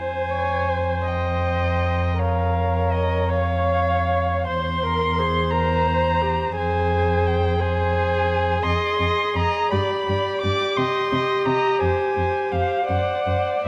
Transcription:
0.00 4.48 F2 soft
0.00 0.32 C5 soft
0.00 1.02 C5 soft
0.00 1.08 G#5 medium
0.30 0.70 C#5 soft
0.69 2.18 C5 soft
1.07 2.20 D#5 soft
1.07 2.20 G5 soft
2.19 3.31 A#4 soft
2.19 4.47 C#5 soft
2.19 2.94 F5 soft
2.92 3.30 D#5 medium
3.29 4.46 C#5 medium
3.29 4.47 F5 medium
4.46 6.57 E2 soft
4.46 4.84 C5 soft
4.46 4.85 C5 soft
4.46 5.53 C6 medium
4.83 5.20 A#4 soft
5.18 5.54 G#4 soft
5.18 6.58 C5 soft
5.51 5.89 A#4 soft
5.51 6.56 A#5 medium
5.88 6.23 C5 soft
6.22 6.57 G4 soft
6.56 8.59 F2 soft
6.56 7.61 G#4 soft
6.56 7.59 C5 soft
6.56 7.28 G#5 medium
7.26 7.63 G5 medium
7.60 8.62 G#4 soft
7.60 8.63 C5 medium
7.60 8.64 G#5 medium
8.63 8.71 F2 soft
8.63 9.73 G#4 medium
8.63 8.98 D#5 soft
8.63 9.37 C6 medium
8.99 9.08 F2 soft
8.99 9.34 D#5 soft
9.35 9.43 F2 soft
9.35 9.71 D#5 soft
9.35 9.73 A#5 medium
9.71 9.80 G2 soft
9.71 12.88 G4 medium
9.71 10.07 D5 soft
9.71 10.41 B5 medium
10.09 10.17 G2 soft
10.09 10.43 D5 soft
10.41 10.52 G2 soft
10.41 10.77 D5 soft
10.41 10.78 D6 medium
10.77 10.86 C3 soft
10.77 11.11 D#5 soft
10.77 11.47 C6 medium
11.12 11.20 C3 soft
11.12 11.47 D#5 soft
11.46 11.54 C3 soft
11.46 11.81 D#5 soft
11.46 11.82 A#5 medium
11.80 11.89 F2 soft
11.80 12.15 C5 soft
11.80 12.54 G#5 medium
12.16 12.25 F2 soft
12.16 12.51 C5 soft
12.51 12.60 F2 soft
12.51 12.86 C5 soft
12.51 12.88 F5 medium
12.86 12.97 F#2 soft
12.86 13.24 C5 soft
12.86 13.67 D5 soft
12.86 13.63 F#5 medium
13.26 13.35 F#2 soft
13.26 13.63 C5 soft
13.64 13.67 C5 soft

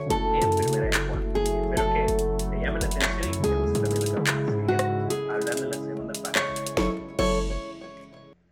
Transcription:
0.06 3.38 C#3 medium
0.06 3.39 A3 medium
0.10 0.33 F#1 loud
0.10 3.40 F#3 medium
0.10 3.40 A3 medium
0.10 6.73 E4 medium
0.10 3.41 E4 medium
0.10 1.31 A4 loud
0.10 closed hi-hat medium
0.15 3.42 F#4 medium
0.31 0.41 E1 loud
0.42 0.64 F#2 loud
0.42 closed hi-hat medium
0.52 closed hi-hat soft
0.57 closed hi-hat medium
0.62 0.82 C#3 loud
0.62 closed hi-hat medium
0.68 closed hi-hat medium
0.73 closed hi-hat medium
0.83 1.13 F#1 loud
0.94 clap loud
0.94 closed hi-hat medium
1.14 1.74 F#1 loud
1.35 1.74 G#4 medium
1.46 closed hi-hat medium
1.77 2.07 F#1 loud
1.77 2.98 A4 medium
1.77 closed hi-hat medium
2.08 2.62 F#1 loud
2.08 closed hi-hat medium
2.19 closed hi-hat medium
2.39 closed hi-hat medium
2.60 2.72 A1 loud
2.71 2.81 F#1 loud
2.81 3.24 F#1 loud
2.81 closed hi-hat medium
2.91 closed hi-hat medium
3.02 3.41 C#5 medium
3.02 clap loud
3.23 3.43 F#2 loud
3.23 closed hi-hat medium
3.33 closed hi-hat medium
3.40 6.71 C#3 medium
3.40 6.72 G#3 medium
3.44 3.66 C#2 loud
3.44 6.74 C#3 medium
3.44 6.74 G#3 medium
3.44 6.74 E4 medium
3.44 4.65 G#4 loud
3.44 closed hi-hat medium
3.48 6.75 G#4 medium
3.65 3.74 E2 loud
3.75 4.15 G#2 loud
3.75 closed hi-hat medium
3.85 closed hi-hat soft
3.91 closed hi-hat medium
3.96 closed hi-hat medium
4.01 closed hi-hat medium
4.06 closed hi-hat medium
4.17 4.47 C#3 loud
4.27 clap loud
4.27 closed hi-hat medium
4.48 5.08 G#2 loud
4.68 5.08 F#4 medium
4.79 cross-stick loud
4.79 closed hi-hat medium
5.10 6.31 G#4 medium
5.10 closed hi-hat medium
5.42 closed hi-hat soft
5.47 closed hi-hat medium
5.52 closed hi-hat medium
5.57 closed hi-hat medium
5.73 closed hi-hat medium
6.14 closed hi-hat medium
6.25 closed hi-hat medium
6.35 6.75 C#5 medium
6.35 clap loud
6.56 closed hi-hat medium
6.66 closed hi-hat medium
6.77 6.89 F#1 loud
6.77 6.89 F#3 medium
6.77 6.89 E4 medium
6.77 6.89 A4 loud
6.77 6.89 C#5 medium
6.77 snare medium
7.19 7.57 F#1 loud
7.19 7.38 F#3 medium
7.19 7.38 E4 medium
7.19 7.38 A4 medium
7.19 7.38 C#5 medium
7.19 crash medium

